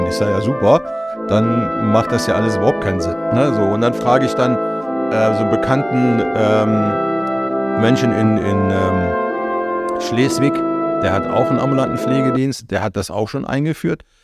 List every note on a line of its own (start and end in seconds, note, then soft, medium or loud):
0.00 0.83 A1 medium
0.00 0.83 A3 medium
0.00 0.80 C4 medium
0.00 0.14 C5 medium
0.00 0.83 C5 medium
0.19 0.53 C5 medium
0.51 0.83 D5 medium
0.84 1.14 E5 medium
1.14 2.02 A1 soft
1.14 2.03 E3 soft
1.14 1.43 A3 medium
1.14 2.09 C5 soft
1.14 2.09 E5 soft
1.45 1.59 B3 medium
1.77 1.90 C4 medium
2.06 3.00 G#1 soft
2.06 2.96 E3 soft
2.06 2.20 B3 medium
2.06 2.82 B4 soft
2.06 3.01 D5 soft
2.37 2.66 A3 medium
2.67 2.97 G#3 medium
2.97 4.82 A1 soft
2.97 3.60 E3 medium
2.97 3.91 E3 soft
2.97 3.91 C5 soft
2.97 3.92 E5 soft
3.61 3.94 E3 medium
3.93 4.81 E3 soft
3.93 4.82 A3 medium
3.93 4.81 C5 soft
3.93 4.81 E5 soft
4.82 5.74 C2 soft
4.82 5.74 E3 soft
4.82 5.12 C4 medium
4.82 5.71 G4 soft
4.82 5.75 E5 soft
5.13 5.26 D4 medium
5.43 5.74 E4 medium
5.73 6.62 B1 soft
5.73 6.62 D3 medium
5.73 6.05 D4 medium
5.73 6.61 G4 soft
5.73 6.62 F5 soft
6.04 6.35 C4 medium
6.33 6.62 B3 medium
6.62 8.35 C2 medium
6.62 7.49 C3 medium
6.62 7.20 E3 medium
6.62 7.49 G4 medium
6.62 7.49 E5 soft
7.21 7.50 G3 medium
7.50 8.37 C3 medium
7.50 8.10 G3 medium
7.50 8.37 G4 medium
7.50 8.37 E5 medium
8.38 9.14 F1 medium
8.38 8.70 D3 medium
8.38 9.32 A3 medium
8.38 9.33 F4 medium
8.38 10.03 C5 medium
8.69 8.99 C3 medium
9.00 9.32 B2 medium
9.30 10.22 F1 soft
9.30 10.22 A2 medium
9.30 10.20 F4 medium
9.30 9.61 G4 medium
9.61 9.92 F4 medium
9.91 10.21 D4 medium
10.19 11.98 G#1 medium
10.19 10.51 B2 medium
10.19 10.91 E4 medium
10.19 11.11 E4 medium
10.19 11.96 E5 soft
10.50 10.81 C3 medium
10.79 11.10 D3 medium
11.08 11.38 E3 medium
11.08 11.39 B3 medium
11.08 11.97 E4 soft
11.38 11.52 E3 soft
11.69 12.00 B2 soft
11.99 12.36 A1 medium
11.99 12.36 C3 soft
11.99 12.28 A3 medium
11.99 12.36 E4 medium
11.99 12.36 E5 soft
12.30 12.36 B3 medium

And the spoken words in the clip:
Ich sage ja super, dann macht das ja alles überhaupt keinen Sinn. Ne? So, und dann frage ich dann äh, so einen bekannten ähm, Menschen in, in ähm, Schleswig, der hat auch einen ambulanten Pflegedienst, der hat das auch schon eingeführt.